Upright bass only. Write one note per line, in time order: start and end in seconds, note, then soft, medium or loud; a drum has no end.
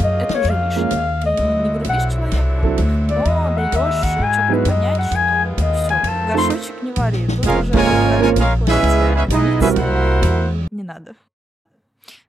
0.00 0.28 F#2 medium
0.29 muted upright bass stroke soft
0.44 0.90 F2 medium
0.91 1.37 D#2 medium
1.39 1.84 D2 medium
1.85 2.31 B1 medium
2.32 2.77 C2 medium
2.79 3.24 D2 medium
3.26 3.71 E2 medium
3.73 4.17 D#2 medium
4.19 4.64 G#2 medium
4.65 5.10 F#2 medium
5.11 5.57 F2 medium
5.58 6.03 D#2 medium
6.03 6.49 F2 medium
6.97 7.42 A#1 loud
7.44 7.89 F1 loud
7.90 8.35 G#1 medium
8.36 8.82 A#1 medium
8.83 9.28 C#2 medium
9.28 9.74 B1 medium
9.76 10.21 C2 medium
10.22 10.68 E2 loud